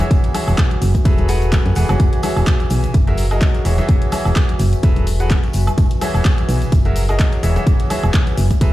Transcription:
Already playing: F#4 G#4 C#5 F#5
0.00 E3 F#4 G#4 C#5 E5, closed hi-hat, tambourine, high conga, shaker
0.10 E1 B4, kick, closed hi-hat, tambourine, shaker
0.24 closed hi-hat, tambourine
0.29 E5 G#5
0.34 E3 F#4 G#4 C#5 E5, open hi-hat, tambourine, high conga, high woodblock, shaker
0.47 E1, tambourine, high woodblock, shaker
0.58 kick, clap, closed hi-hat, tambourine, shaker
0.70 closed hi-hat, tambourine, high conga
0.82 F#1, open hi-hat, tambourine, shaker
0.94 kick, closed hi-hat, tambourine, shaker
1.05 E1 F#3 G#4 A4 B4 E5, kick, closed hi-hat, tambourine, shaker
1.18 closed hi-hat, tambourine, high conga
1.28 F#3 G#4 A4 B4 F#5, open hi-hat, tambourine, shaker
1.41 closed hi-hat, tambourine, shaker
1.52 kick, clap, closed hi-hat, tambourine, high conga, shaker
1.65 F#2, closed hi-hat, tambourine
1.75 E1 E3 G#4 A4 B4 F#5, open hi-hat, tambourine, shaker
1.89 F#1 E3 F#4 G#4 C#5 F#5, closed hi-hat, tambourine, high conga, high woodblock, shaker
2.00 E1, kick, closed hi-hat, tambourine, shaker
2.12 closed hi-hat, tambourine
2.23 E3 F#4 G#4 C#5 E5, open hi-hat, tambourine, high conga, high woodblock, shaker
2.36 E1, tambourine, high woodblock, shaker
2.47 kick, clap, closed hi-hat, tambourine, shaker
2.60 closed hi-hat, tambourine, high conga
2.70 B1, open hi-hat, tambourine, shaker
2.84 closed hi-hat, tambourine, shaker
2.94 F#1 G#4, kick, closed hi-hat, tambourine, shaker
3.07 F#3 F#4 G#4 A#4 C#5 E5, closed hi-hat, tambourine, high conga
3.17 open hi-hat, tambourine, shaker
3.27 F#5
3.31 F#3 F#4 G#4 A#4 D#5, closed hi-hat, tambourine, high woodblock, shaker
3.41 kick, clap, closed hi-hat, tambourine, high conga, shaker
3.54 closed hi-hat, tambourine
3.65 E1 E3 F#4 G#4 C#5 E5, open hi-hat, tambourine, shaker
3.78 E3 F#4 G#4 C#5 E5, closed hi-hat, tambourine, high conga, shaker
3.89 E1 B4, kick, closed hi-hat, tambourine, shaker
3.93 G#5
4.02 E5, closed hi-hat, tambourine
4.12 E3 F#4 G#4 C#5 E5, open hi-hat, tambourine, high conga, high woodblock, shaker
4.25 E1, tambourine, high woodblock, shaker
4.36 kick, clap, closed hi-hat, tambourine, shaker
4.49 closed hi-hat, tambourine, high conga
4.59 F#1, open hi-hat, tambourine, shaker
4.73 closed hi-hat, tambourine, shaker
4.83 E1 F#3 G#4 A4 B4 E5, kick, closed hi-hat, tambourine, shaker
4.96 closed hi-hat, tambourine, high conga
5.07 open hi-hat, tambourine, shaker
5.20 F#3 G#4 A4 B4 F#5, closed hi-hat, tambourine, shaker
5.30 kick, clap, closed hi-hat, tambourine, high conga, shaker
5.44 closed hi-hat, tambourine
5.53 F#1, open hi-hat, tambourine, shaker
5.67 closed hi-hat, tambourine, high conga, high woodblock, shaker
5.78 E1, kick, closed hi-hat, tambourine, shaker
5.91 closed hi-hat, tambourine
6.01 E3 F#4 G#4 C#5 E5, open hi-hat, tambourine, high conga, high woodblock, shaker
6.14 E1, tambourine, high woodblock, shaker
6.25 kick, clap, closed hi-hat, tambourine, shaker
6.38 closed hi-hat, tambourine, high conga
6.49 B1, open hi-hat, tambourine, shaker
6.62 closed hi-hat, tambourine, shaker
6.72 F#1 G#4, kick, closed hi-hat, tambourine, shaker
6.85 F#3 F#4 G#4 A#4 C#5 E5, closed hi-hat, tambourine, high conga
6.95 F#5, open hi-hat, tambourine, shaker
7.09 F#3 F#4 G#4 A#4 D#5, closed hi-hat, tambourine, high woodblock, shaker
7.19 kick, clap, closed hi-hat, tambourine, high conga, shaker
7.32 closed hi-hat, tambourine
7.43 E1 E3 F#4 G#4 C#5 E5, open hi-hat, tambourine, shaker
7.54 E3 F#4 G#4 B4 C#5 E5, closed hi-hat, tambourine, high conga, shaker
7.67 E1, kick, closed hi-hat, tambourine, shaker
7.80 G#5, closed hi-hat, tambourine
7.86 E5
7.90 E3 F#4 G#4 C#5 E5, open hi-hat, tambourine, high conga, high woodblock, shaker
8.03 E1, closed hi-hat, tambourine, high woodblock, shaker
8.13 kick, clap, closed hi-hat, tambourine, shaker
8.27 closed hi-hat, tambourine, high conga
8.37 F#1, open hi-hat, tambourine, shaker
8.51 kick, closed hi-hat, tambourine, shaker
8.61 E1 F#3 G#4 A4 B4 E5, kick, closed hi-hat, tambourine, shaker

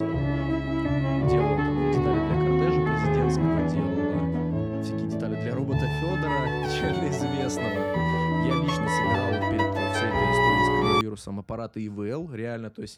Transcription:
Already playing: A2 E3 C#4 E4 C#5
0.12 C#2 E5
0.22 D4
0.31 E4
0.41 C#4
0.49 C#3 E4
0.67 C#4 E4
0.86 C#2 D4
1.04 C#4 E4
1.22 D2 F#4 D5
1.40 D4 G#4
1.58 D3 F#4 A4
1.77 B3 G#4
1.94 D2 F#4
2.12 D4 E4
2.30 D#2 F#4
2.49 C4
2.67 D#3 A4
2.86 A3 A4
3.03 D#2 G#4 C5
3.22 C4 F#4
3.39 E2 E4 G#4
3.58 B3 D4 B4
3.76 F#2 C#4 A4
3.95 D4 A4
4.13 E2 C#4 B4
4.34 B3 D4 E4
4.53 A2 A3 C#5
4.73 C#4
4.92 E3 C#5
5.12 A3 D5
5.32 A2 E5
5.52 C#4 C#5
5.71 D2 A5
5.90 A4
6.10 D4 A4
6.28 A4 B5
6.46 F#4 B4 A5
6.65 A4 G5
6.82 F#2
6.93 F#5
7.02 A4
7.12 E5
7.20 D4 F#5
7.39 A4 F#5
7.57 A4 B4 E5
7.76 A4 D5
7.94 E2 G4 B5
8.13 B4
8.31 D4 E4
8.49 B4 D6
8.67 A4 C#5 C#6
8.86 B4 B5
9.04 G2 G4
9.14 A5
9.23 B4
9.32 G5
9.41 E4 B5
9.59 B4 B5
9.77 A4 C#5 A5
9.95 B4 G5
10.12 B1 G#4 B5
10.31 G#4
10.49 D4 F#4
10.67 G#4
10.84 A4 D6

